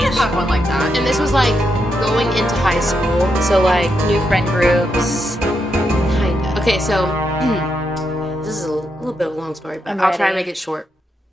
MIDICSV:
0, 0, Header, 1, 6, 480
1, 0, Start_track
1, 0, Key_signature, -3, "minor"
1, 0, Tempo, 318640
1, 1213, Time_signature, 4, 2, 24, 8
1, 16572, End_track
2, 0, Start_track
2, 0, Title_t, "Upright piano"
2, 0, Program_c, 0, 0
2, 16, Note_on_c, 0, 60, 74
2, 21, Note_on_c, 0, 72, 70
2, 27, Note_on_c, 0, 84, 69
2, 408, Note_off_c, 0, 60, 0
2, 411, Note_off_c, 0, 72, 0
2, 415, Note_off_c, 0, 84, 0
2, 490, Note_on_c, 0, 53, 93
2, 494, Note_on_c, 0, 65, 99
2, 499, Note_on_c, 0, 77, 97
2, 884, Note_off_c, 0, 53, 0
2, 887, Note_off_c, 0, 65, 0
2, 890, Note_off_c, 0, 77, 0
2, 967, Note_on_c, 0, 55, 86
2, 969, Note_on_c, 0, 67, 93
2, 976, Note_on_c, 0, 79, 89
2, 1166, Note_off_c, 0, 55, 0
2, 1167, Note_off_c, 0, 67, 0
2, 1171, Note_off_c, 0, 79, 0
2, 1199, Note_on_c, 0, 51, 99
2, 1208, Note_on_c, 0, 63, 88
2, 1211, Note_on_c, 0, 75, 93
2, 1598, Note_off_c, 0, 51, 0
2, 1603, Note_off_c, 0, 63, 0
2, 1604, Note_off_c, 0, 75, 0
2, 1682, Note_on_c, 0, 55, 80
2, 1689, Note_on_c, 0, 67, 79
2, 1692, Note_on_c, 0, 79, 82
2, 2079, Note_off_c, 0, 55, 0
2, 2084, Note_off_c, 0, 67, 0
2, 2085, Note_off_c, 0, 79, 0
2, 2167, Note_on_c, 0, 51, 73
2, 2171, Note_on_c, 0, 63, 88
2, 2174, Note_on_c, 0, 75, 71
2, 2365, Note_off_c, 0, 51, 0
2, 2368, Note_off_c, 0, 63, 0
2, 2369, Note_off_c, 0, 75, 0
2, 2407, Note_on_c, 0, 56, 77
2, 2412, Note_on_c, 0, 68, 88
2, 2415, Note_on_c, 0, 80, 85
2, 2802, Note_off_c, 0, 56, 0
2, 2805, Note_off_c, 0, 68, 0
2, 2807, Note_off_c, 0, 80, 0
2, 2884, Note_on_c, 0, 62, 89
2, 2891, Note_on_c, 0, 74, 94
2, 2897, Note_on_c, 0, 86, 89
2, 3280, Note_off_c, 0, 62, 0
2, 3284, Note_off_c, 0, 74, 0
2, 3287, Note_off_c, 0, 86, 0
2, 3365, Note_on_c, 0, 53, 81
2, 3368, Note_on_c, 0, 65, 82
2, 3376, Note_on_c, 0, 77, 75
2, 3564, Note_off_c, 0, 53, 0
2, 3565, Note_off_c, 0, 65, 0
2, 3570, Note_off_c, 0, 77, 0
2, 3611, Note_on_c, 0, 62, 74
2, 3616, Note_on_c, 0, 74, 77
2, 3619, Note_on_c, 0, 86, 83
2, 3807, Note_off_c, 0, 62, 0
2, 3810, Note_off_c, 0, 74, 0
2, 3812, Note_off_c, 0, 86, 0
2, 3848, Note_on_c, 0, 60, 72
2, 3853, Note_on_c, 0, 72, 83
2, 3857, Note_on_c, 0, 84, 73
2, 4242, Note_off_c, 0, 60, 0
2, 4245, Note_off_c, 0, 72, 0
2, 4247, Note_off_c, 0, 84, 0
2, 4330, Note_on_c, 0, 53, 97
2, 4335, Note_on_c, 0, 65, 105
2, 4340, Note_on_c, 0, 77, 97
2, 4723, Note_off_c, 0, 53, 0
2, 4726, Note_off_c, 0, 65, 0
2, 4729, Note_off_c, 0, 77, 0
2, 4812, Note_on_c, 0, 55, 90
2, 4822, Note_on_c, 0, 67, 94
2, 4825, Note_on_c, 0, 79, 92
2, 5008, Note_off_c, 0, 55, 0
2, 5013, Note_off_c, 0, 67, 0
2, 5015, Note_off_c, 0, 79, 0
2, 5054, Note_on_c, 0, 51, 94
2, 5061, Note_on_c, 0, 63, 94
2, 5066, Note_on_c, 0, 75, 83
2, 5445, Note_off_c, 0, 51, 0
2, 5450, Note_off_c, 0, 63, 0
2, 5452, Note_off_c, 0, 75, 0
2, 5532, Note_on_c, 0, 55, 81
2, 5537, Note_on_c, 0, 67, 79
2, 5541, Note_on_c, 0, 79, 72
2, 5924, Note_off_c, 0, 55, 0
2, 5927, Note_off_c, 0, 67, 0
2, 5929, Note_off_c, 0, 79, 0
2, 6012, Note_on_c, 0, 51, 80
2, 6016, Note_on_c, 0, 63, 85
2, 6024, Note_on_c, 0, 75, 78
2, 6207, Note_off_c, 0, 51, 0
2, 6209, Note_off_c, 0, 63, 0
2, 6214, Note_off_c, 0, 75, 0
2, 6251, Note_on_c, 0, 56, 75
2, 6257, Note_on_c, 0, 68, 79
2, 6263, Note_on_c, 0, 80, 91
2, 6643, Note_off_c, 0, 56, 0
2, 6647, Note_off_c, 0, 68, 0
2, 6650, Note_off_c, 0, 80, 0
2, 6729, Note_on_c, 0, 62, 93
2, 6733, Note_on_c, 0, 74, 91
2, 6738, Note_on_c, 0, 86, 94
2, 6925, Note_off_c, 0, 62, 0
2, 6927, Note_off_c, 0, 74, 0
2, 6931, Note_off_c, 0, 86, 0
2, 6966, Note_on_c, 0, 62, 100
2, 6966, Note_on_c, 0, 70, 111
2, 6967, Note_on_c, 0, 65, 106
2, 7120, Note_off_c, 0, 62, 0
2, 7120, Note_off_c, 0, 70, 0
2, 7121, Note_off_c, 0, 65, 0
2, 7443, Note_on_c, 0, 62, 98
2, 7446, Note_on_c, 0, 65, 100
2, 7447, Note_on_c, 0, 70, 101
2, 7598, Note_off_c, 0, 62, 0
2, 7600, Note_off_c, 0, 65, 0
2, 7601, Note_off_c, 0, 70, 0
2, 8169, Note_on_c, 0, 68, 108
2, 8171, Note_on_c, 0, 60, 100
2, 8171, Note_on_c, 0, 65, 104
2, 8322, Note_off_c, 0, 68, 0
2, 8323, Note_off_c, 0, 60, 0
2, 8323, Note_off_c, 0, 65, 0
2, 8647, Note_on_c, 0, 68, 110
2, 8648, Note_on_c, 0, 65, 108
2, 8649, Note_on_c, 0, 60, 98
2, 8801, Note_off_c, 0, 68, 0
2, 8802, Note_off_c, 0, 60, 0
2, 8802, Note_off_c, 0, 65, 0
2, 8884, Note_on_c, 0, 48, 101
2, 8887, Note_on_c, 0, 55, 91
2, 8889, Note_on_c, 0, 60, 91
2, 8892, Note_on_c, 0, 63, 85
2, 8898, Note_on_c, 0, 67, 92
2, 8898, Note_on_c, 0, 72, 114
2, 14926, Note_off_c, 0, 48, 0
2, 14928, Note_off_c, 0, 55, 0
2, 14929, Note_off_c, 0, 60, 0
2, 14930, Note_off_c, 0, 63, 0
2, 14933, Note_off_c, 0, 67, 0
2, 14933, Note_off_c, 0, 72, 0
2, 16572, End_track
3, 0, Start_track
3, 0, Title_t, "Baritone saxophone"
3, 0, Program_c, 1, 67
3, 1217, Note_on_c, 1, 55, 98
3, 1766, Note_off_c, 1, 55, 0
3, 2170, Note_on_c, 1, 51, 98
3, 2554, Note_off_c, 1, 51, 0
3, 2884, Note_on_c, 1, 55, 74
3, 3269, Note_off_c, 1, 55, 0
3, 3615, Note_on_c, 1, 53, 83
3, 3996, Note_off_c, 1, 53, 0
3, 4333, Note_on_c, 1, 53, 86
3, 4715, Note_off_c, 1, 53, 0
3, 5048, Note_on_c, 1, 55, 109
3, 5599, Note_off_c, 1, 55, 0
3, 6011, Note_on_c, 1, 51, 98
3, 6393, Note_off_c, 1, 51, 0
3, 6725, Note_on_c, 1, 55, 83
3, 6852, Note_off_c, 1, 55, 0
3, 6956, Note_on_c, 1, 53, 106
3, 7075, Note_off_c, 1, 53, 0
3, 7440, Note_on_c, 1, 53, 105
3, 7557, Note_off_c, 1, 53, 0
3, 8159, Note_on_c, 1, 53, 99
3, 8277, Note_off_c, 1, 53, 0
3, 8651, Note_on_c, 1, 53, 99
3, 8765, Note_off_c, 1, 53, 0
3, 8887, Note_on_c, 1, 48, 88
3, 9054, Note_off_c, 1, 48, 0
3, 16572, End_track
4, 0, Start_track
4, 0, Title_t, "Trombone section"
4, 0, Program_c, 2, 61
4, 0, Note_on_c, 2, 46, 61
4, 0, Note_on_c, 2, 50, 63
4, 0, Note_on_c, 2, 53, 92
4, 444, Note_off_c, 2, 50, 0
4, 448, Note_off_c, 2, 46, 0
4, 502, Note_off_c, 2, 53, 0
4, 1001, Note_on_c, 2, 43, 67
4, 1004, Note_on_c, 2, 48, 69
4, 1005, Note_on_c, 2, 51, 92
4, 1659, Note_off_c, 2, 51, 0
4, 1709, Note_on_c, 2, 55, 105
4, 1886, Note_off_c, 2, 43, 0
4, 1887, Note_off_c, 2, 48, 0
4, 1939, Note_on_c, 2, 56, 110
4, 1940, Note_off_c, 2, 55, 0
4, 1940, Note_on_c, 2, 51, 78
4, 1943, Note_on_c, 2, 48, 81
4, 2654, Note_off_c, 2, 56, 0
4, 2666, Note_on_c, 2, 58, 96
4, 2835, Note_off_c, 2, 51, 0
4, 2836, Note_off_c, 2, 48, 0
4, 2882, Note_off_c, 2, 58, 0
4, 2900, Note_on_c, 2, 60, 106
4, 3118, Note_off_c, 2, 60, 0
4, 3147, Note_on_c, 2, 53, 92
4, 3148, Note_on_c, 2, 60, 124
4, 3362, Note_off_c, 2, 53, 0
4, 3363, Note_off_c, 2, 60, 0
4, 3380, Note_on_c, 2, 53, 90
4, 3380, Note_on_c, 2, 58, 117
4, 3383, Note_on_c, 2, 50, 82
4, 3821, Note_off_c, 2, 58, 0
4, 3862, Note_on_c, 2, 58, 101
4, 4045, Note_off_c, 2, 53, 0
4, 4046, Note_off_c, 2, 50, 0
4, 4079, Note_off_c, 2, 58, 0
4, 4109, Note_on_c, 2, 56, 116
4, 4114, Note_on_c, 2, 48, 84
4, 4119, Note_on_c, 2, 53, 83
4, 4546, Note_off_c, 2, 56, 0
4, 4569, Note_off_c, 2, 53, 0
4, 4587, Note_on_c, 2, 53, 104
4, 4818, Note_off_c, 2, 53, 0
4, 4829, Note_on_c, 2, 60, 111
4, 4831, Note_on_c, 2, 51, 76
4, 4839, Note_on_c, 2, 55, 85
4, 5001, Note_off_c, 2, 48, 0
4, 5489, Note_off_c, 2, 60, 0
4, 5549, Note_on_c, 2, 58, 103
4, 5719, Note_off_c, 2, 51, 0
4, 5723, Note_off_c, 2, 55, 0
4, 5779, Note_off_c, 2, 58, 0
4, 5792, Note_on_c, 2, 56, 109
4, 5801, Note_on_c, 2, 48, 82
4, 5802, Note_on_c, 2, 51, 75
4, 6251, Note_off_c, 2, 51, 0
4, 6259, Note_off_c, 2, 48, 0
4, 6260, Note_off_c, 2, 56, 0
4, 6269, Note_on_c, 2, 51, 94
4, 6277, Note_on_c, 2, 44, 66
4, 6277, Note_on_c, 2, 48, 64
4, 6705, Note_off_c, 2, 51, 0
4, 6742, Note_on_c, 2, 50, 88
4, 6753, Note_on_c, 2, 46, 61
4, 6756, Note_on_c, 2, 41, 65
4, 6933, Note_off_c, 2, 44, 0
4, 6933, Note_off_c, 2, 48, 0
4, 6965, Note_off_c, 2, 46, 0
4, 6965, Note_off_c, 2, 50, 0
4, 6966, Note_off_c, 2, 41, 0
4, 6979, Note_on_c, 2, 58, 105
4, 6984, Note_on_c, 2, 50, 108
4, 6984, Note_on_c, 2, 53, 115
4, 7091, Note_off_c, 2, 58, 0
4, 7094, Note_off_c, 2, 50, 0
4, 7094, Note_off_c, 2, 53, 0
4, 7451, Note_on_c, 2, 58, 104
4, 7455, Note_on_c, 2, 53, 106
4, 7459, Note_on_c, 2, 50, 106
4, 7565, Note_off_c, 2, 58, 0
4, 7568, Note_off_c, 2, 53, 0
4, 7571, Note_off_c, 2, 50, 0
4, 8172, Note_on_c, 2, 53, 97
4, 8174, Note_on_c, 2, 48, 99
4, 8176, Note_on_c, 2, 56, 97
4, 8286, Note_off_c, 2, 53, 0
4, 8287, Note_off_c, 2, 48, 0
4, 8289, Note_off_c, 2, 56, 0
4, 8656, Note_on_c, 2, 48, 97
4, 8659, Note_on_c, 2, 56, 91
4, 8660, Note_on_c, 2, 53, 96
4, 8769, Note_off_c, 2, 48, 0
4, 8771, Note_off_c, 2, 53, 0
4, 8771, Note_off_c, 2, 56, 0
4, 8899, Note_on_c, 2, 51, 108
4, 13879, Note_off_c, 2, 51, 0
4, 16572, End_track
5, 0, Start_track
5, 0, Title_t, "Upright bass"
5, 0, Program_c, 3, 32
5, 5, Note_on_c, 3, 29, 95
5, 678, Note_off_c, 3, 29, 0
5, 729, Note_on_c, 3, 36, 102
5, 1845, Note_off_c, 3, 36, 0
5, 1922, Note_on_c, 3, 32, 92
5, 2596, Note_off_c, 3, 32, 0
5, 2643, Note_on_c, 3, 34, 99
5, 3761, Note_off_c, 3, 34, 0
5, 3846, Note_on_c, 3, 29, 104
5, 4517, Note_off_c, 3, 29, 0
5, 4565, Note_on_c, 3, 36, 108
5, 5682, Note_off_c, 3, 36, 0
5, 5761, Note_on_c, 3, 32, 110
5, 6434, Note_off_c, 3, 32, 0
5, 6483, Note_on_c, 3, 34, 115
5, 6931, Note_off_c, 3, 34, 0
5, 6965, Note_on_c, 3, 34, 112
5, 7145, Note_off_c, 3, 34, 0
5, 7440, Note_on_c, 3, 34, 99
5, 7622, Note_off_c, 3, 34, 0
5, 8157, Note_on_c, 3, 41, 109
5, 8341, Note_off_c, 3, 41, 0
5, 8638, Note_on_c, 3, 41, 93
5, 8821, Note_off_c, 3, 41, 0
5, 8882, Note_on_c, 3, 36, 104
5, 14925, Note_off_c, 3, 36, 0
5, 16572, End_track
6, 0, Start_track
6, 0, Title_t, "Drums"
6, 12, Note_on_c, 9, 56, 78
6, 12, Note_on_c, 9, 63, 113
6, 13, Note_on_c, 9, 70, 79
6, 162, Note_off_c, 9, 56, 0
6, 163, Note_off_c, 9, 63, 0
6, 164, Note_off_c, 9, 70, 0
6, 247, Note_on_c, 9, 68, 110
6, 249, Note_on_c, 9, 56, 122
6, 252, Note_on_c, 9, 75, 70
6, 254, Note_on_c, 9, 70, 100
6, 398, Note_off_c, 9, 68, 0
6, 400, Note_off_c, 9, 56, 0
6, 402, Note_off_c, 9, 75, 0
6, 404, Note_off_c, 9, 70, 0
6, 488, Note_on_c, 9, 68, 84
6, 493, Note_on_c, 9, 70, 29
6, 495, Note_on_c, 9, 64, 104
6, 639, Note_off_c, 9, 68, 0
6, 644, Note_off_c, 9, 70, 0
6, 645, Note_off_c, 9, 64, 0
6, 730, Note_on_c, 9, 68, 123
6, 731, Note_on_c, 9, 75, 73
6, 734, Note_on_c, 9, 56, 75
6, 734, Note_on_c, 9, 70, 31
6, 735, Note_on_c, 9, 64, 98
6, 881, Note_off_c, 9, 68, 0
6, 882, Note_off_c, 9, 75, 0
6, 884, Note_off_c, 9, 70, 0
6, 885, Note_off_c, 9, 56, 0
6, 886, Note_off_c, 9, 64, 0
6, 971, Note_on_c, 9, 64, 88
6, 973, Note_on_c, 9, 70, 72
6, 1122, Note_off_c, 9, 64, 0
6, 1124, Note_off_c, 9, 70, 0
6, 1208, Note_on_c, 9, 70, 82
6, 1211, Note_on_c, 9, 56, 99
6, 1214, Note_on_c, 9, 63, 42
6, 1358, Note_off_c, 9, 70, 0
6, 1362, Note_off_c, 9, 56, 0
6, 1365, Note_off_c, 9, 63, 0
6, 1450, Note_on_c, 9, 70, 28
6, 1451, Note_on_c, 9, 68, 69
6, 1454, Note_on_c, 9, 63, 39
6, 1601, Note_off_c, 9, 68, 0
6, 1601, Note_off_c, 9, 70, 0
6, 1605, Note_off_c, 9, 63, 0
6, 1685, Note_on_c, 9, 63, 91
6, 1685, Note_on_c, 9, 68, 106
6, 1688, Note_on_c, 9, 70, 32
6, 1689, Note_on_c, 9, 75, 81
6, 1693, Note_on_c, 9, 56, 77
6, 1836, Note_off_c, 9, 63, 0
6, 1836, Note_off_c, 9, 68, 0
6, 1838, Note_off_c, 9, 70, 0
6, 1840, Note_off_c, 9, 75, 0
6, 1844, Note_off_c, 9, 56, 0
6, 1924, Note_on_c, 9, 70, 73
6, 1926, Note_on_c, 9, 56, 75
6, 1930, Note_on_c, 9, 68, 87
6, 1934, Note_on_c, 9, 63, 36
6, 2075, Note_off_c, 9, 70, 0
6, 2076, Note_off_c, 9, 56, 0
6, 2081, Note_off_c, 9, 68, 0
6, 2084, Note_off_c, 9, 63, 0
6, 2164, Note_on_c, 9, 70, 108
6, 2166, Note_on_c, 9, 56, 115
6, 2173, Note_on_c, 9, 63, 41
6, 2315, Note_off_c, 9, 70, 0
6, 2317, Note_off_c, 9, 56, 0
6, 2323, Note_off_c, 9, 63, 0
6, 2406, Note_on_c, 9, 68, 107
6, 2407, Note_on_c, 9, 70, 30
6, 2410, Note_on_c, 9, 75, 73
6, 2415, Note_on_c, 9, 63, 39
6, 2557, Note_off_c, 9, 68, 0
6, 2558, Note_off_c, 9, 70, 0
6, 2561, Note_off_c, 9, 75, 0
6, 2565, Note_off_c, 9, 63, 0
6, 2640, Note_on_c, 9, 66, 74
6, 2640, Note_on_c, 9, 68, 97
6, 2646, Note_on_c, 9, 56, 67
6, 2646, Note_on_c, 9, 63, 89
6, 2649, Note_on_c, 9, 70, 31
6, 2791, Note_off_c, 9, 66, 0
6, 2791, Note_off_c, 9, 68, 0
6, 2796, Note_off_c, 9, 56, 0
6, 2797, Note_off_c, 9, 63, 0
6, 2800, Note_off_c, 9, 70, 0
6, 2886, Note_on_c, 9, 56, 72
6, 2888, Note_on_c, 9, 70, 81
6, 3037, Note_off_c, 9, 56, 0
6, 3039, Note_off_c, 9, 70, 0
6, 3119, Note_on_c, 9, 70, 94
6, 3122, Note_on_c, 9, 68, 100
6, 3125, Note_on_c, 9, 75, 74
6, 3126, Note_on_c, 9, 56, 100
6, 3128, Note_on_c, 9, 63, 41
6, 3269, Note_off_c, 9, 70, 0
6, 3273, Note_off_c, 9, 68, 0
6, 3276, Note_off_c, 9, 75, 0
6, 3277, Note_off_c, 9, 56, 0
6, 3279, Note_off_c, 9, 63, 0
6, 3364, Note_on_c, 9, 70, 27
6, 3373, Note_on_c, 9, 63, 41
6, 3515, Note_off_c, 9, 70, 0
6, 3524, Note_off_c, 9, 63, 0
6, 3600, Note_on_c, 9, 68, 94
6, 3608, Note_on_c, 9, 56, 76
6, 3608, Note_on_c, 9, 63, 99
6, 3611, Note_on_c, 9, 70, 32
6, 3751, Note_off_c, 9, 68, 0
6, 3758, Note_off_c, 9, 63, 0
6, 3759, Note_off_c, 9, 56, 0
6, 3761, Note_off_c, 9, 70, 0
6, 3847, Note_on_c, 9, 63, 34
6, 3848, Note_on_c, 9, 56, 74
6, 3851, Note_on_c, 9, 70, 76
6, 3998, Note_off_c, 9, 56, 0
6, 3998, Note_off_c, 9, 63, 0
6, 4001, Note_off_c, 9, 70, 0
6, 4083, Note_on_c, 9, 68, 102
6, 4087, Note_on_c, 9, 63, 42
6, 4087, Note_on_c, 9, 64, 96
6, 4088, Note_on_c, 9, 70, 98
6, 4090, Note_on_c, 9, 56, 121
6, 4092, Note_on_c, 9, 75, 68
6, 4234, Note_off_c, 9, 68, 0
6, 4238, Note_off_c, 9, 63, 0
6, 4238, Note_off_c, 9, 64, 0
6, 4239, Note_off_c, 9, 70, 0
6, 4241, Note_off_c, 9, 56, 0
6, 4243, Note_off_c, 9, 75, 0
6, 4323, Note_on_c, 9, 68, 82
6, 4325, Note_on_c, 9, 63, 38
6, 4331, Note_on_c, 9, 70, 27
6, 4473, Note_off_c, 9, 68, 0
6, 4475, Note_off_c, 9, 63, 0
6, 4482, Note_off_c, 9, 70, 0
6, 4563, Note_on_c, 9, 68, 116
6, 4565, Note_on_c, 9, 63, 83
6, 4569, Note_on_c, 9, 56, 80
6, 4570, Note_on_c, 9, 70, 29
6, 4574, Note_on_c, 9, 75, 76
6, 4714, Note_off_c, 9, 68, 0
6, 4716, Note_off_c, 9, 63, 0
6, 4720, Note_off_c, 9, 56, 0
6, 4720, Note_off_c, 9, 70, 0
6, 4724, Note_off_c, 9, 75, 0
6, 4808, Note_on_c, 9, 63, 88
6, 4817, Note_on_c, 9, 70, 73
6, 4958, Note_off_c, 9, 63, 0
6, 4968, Note_off_c, 9, 70, 0
6, 5050, Note_on_c, 9, 56, 108
6, 5052, Note_on_c, 9, 63, 39
6, 5052, Note_on_c, 9, 70, 89
6, 5200, Note_off_c, 9, 56, 0
6, 5203, Note_off_c, 9, 63, 0
6, 5203, Note_off_c, 9, 70, 0
6, 5284, Note_on_c, 9, 68, 75
6, 5289, Note_on_c, 9, 70, 26
6, 5292, Note_on_c, 9, 63, 38
6, 5434, Note_off_c, 9, 68, 0
6, 5440, Note_off_c, 9, 70, 0
6, 5442, Note_off_c, 9, 63, 0
6, 5521, Note_on_c, 9, 68, 115
6, 5528, Note_on_c, 9, 56, 74
6, 5530, Note_on_c, 9, 75, 80
6, 5533, Note_on_c, 9, 63, 110
6, 5534, Note_on_c, 9, 70, 35
6, 5672, Note_off_c, 9, 68, 0
6, 5678, Note_off_c, 9, 56, 0
6, 5680, Note_off_c, 9, 75, 0
6, 5684, Note_off_c, 9, 63, 0
6, 5684, Note_off_c, 9, 70, 0
6, 5764, Note_on_c, 9, 56, 74
6, 5767, Note_on_c, 9, 68, 89
6, 5767, Note_on_c, 9, 70, 84
6, 5774, Note_on_c, 9, 63, 39
6, 5915, Note_off_c, 9, 56, 0
6, 5917, Note_off_c, 9, 68, 0
6, 5918, Note_off_c, 9, 70, 0
6, 5925, Note_off_c, 9, 63, 0
6, 6006, Note_on_c, 9, 56, 122
6, 6011, Note_on_c, 9, 70, 107
6, 6016, Note_on_c, 9, 63, 39
6, 6157, Note_off_c, 9, 56, 0
6, 6161, Note_off_c, 9, 70, 0
6, 6166, Note_off_c, 9, 63, 0
6, 6248, Note_on_c, 9, 63, 36
6, 6248, Note_on_c, 9, 68, 95
6, 6251, Note_on_c, 9, 75, 80
6, 6255, Note_on_c, 9, 70, 29
6, 6399, Note_off_c, 9, 63, 0
6, 6399, Note_off_c, 9, 68, 0
6, 6402, Note_off_c, 9, 75, 0
6, 6405, Note_off_c, 9, 70, 0
6, 6483, Note_on_c, 9, 56, 78
6, 6484, Note_on_c, 9, 63, 83
6, 6485, Note_on_c, 9, 68, 100
6, 6494, Note_on_c, 9, 70, 31
6, 6634, Note_off_c, 9, 56, 0
6, 6635, Note_off_c, 9, 63, 0
6, 6635, Note_off_c, 9, 68, 0
6, 6644, Note_off_c, 9, 70, 0
6, 6722, Note_on_c, 9, 56, 72
6, 6729, Note_on_c, 9, 70, 73
6, 6873, Note_off_c, 9, 56, 0
6, 6880, Note_off_c, 9, 70, 0
6, 6959, Note_on_c, 9, 70, 99
6, 6961, Note_on_c, 9, 56, 91
6, 6963, Note_on_c, 9, 63, 115
6, 6965, Note_on_c, 9, 75, 103
6, 6966, Note_on_c, 9, 65, 91
6, 7109, Note_off_c, 9, 70, 0
6, 7112, Note_off_c, 9, 56, 0
6, 7114, Note_off_c, 9, 63, 0
6, 7115, Note_off_c, 9, 75, 0
6, 7117, Note_off_c, 9, 65, 0
6, 7438, Note_on_c, 9, 56, 116
6, 7441, Note_on_c, 9, 65, 107
6, 7442, Note_on_c, 9, 70, 107
6, 7444, Note_on_c, 9, 75, 117
6, 7450, Note_on_c, 9, 63, 107
6, 7589, Note_off_c, 9, 56, 0
6, 7591, Note_off_c, 9, 65, 0
6, 7593, Note_off_c, 9, 70, 0
6, 7595, Note_off_c, 9, 75, 0
6, 7601, Note_off_c, 9, 63, 0
6, 8156, Note_on_c, 9, 56, 99
6, 8157, Note_on_c, 9, 70, 93
6, 8159, Note_on_c, 9, 75, 110
6, 8160, Note_on_c, 9, 65, 108
6, 8165, Note_on_c, 9, 63, 100
6, 8307, Note_off_c, 9, 56, 0
6, 8308, Note_off_c, 9, 70, 0
6, 8310, Note_off_c, 9, 75, 0
6, 8311, Note_off_c, 9, 65, 0
6, 8316, Note_off_c, 9, 63, 0
6, 8639, Note_on_c, 9, 70, 94
6, 8640, Note_on_c, 9, 75, 117
6, 8642, Note_on_c, 9, 56, 101
6, 8643, Note_on_c, 9, 65, 113
6, 8647, Note_on_c, 9, 63, 113
6, 8790, Note_off_c, 9, 70, 0
6, 8791, Note_off_c, 9, 75, 0
6, 8793, Note_off_c, 9, 56, 0
6, 8793, Note_off_c, 9, 65, 0
6, 8798, Note_off_c, 9, 63, 0
6, 8879, Note_on_c, 9, 75, 108
6, 8885, Note_on_c, 9, 61, 90
6, 8885, Note_on_c, 9, 70, 109
6, 8887, Note_on_c, 9, 64, 124
6, 8887, Note_on_c, 9, 66, 97
6, 9030, Note_off_c, 9, 75, 0
6, 9035, Note_off_c, 9, 70, 0
6, 9036, Note_off_c, 9, 61, 0
6, 9037, Note_off_c, 9, 64, 0
6, 9038, Note_off_c, 9, 66, 0
6, 16572, End_track
0, 0, End_of_file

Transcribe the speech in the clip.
kind of have one like that. and yeah. this was like going into high school. So like New friend groups. Kinda. Okay, so this is a little bit of a long story, but I'm I'll try to make it short.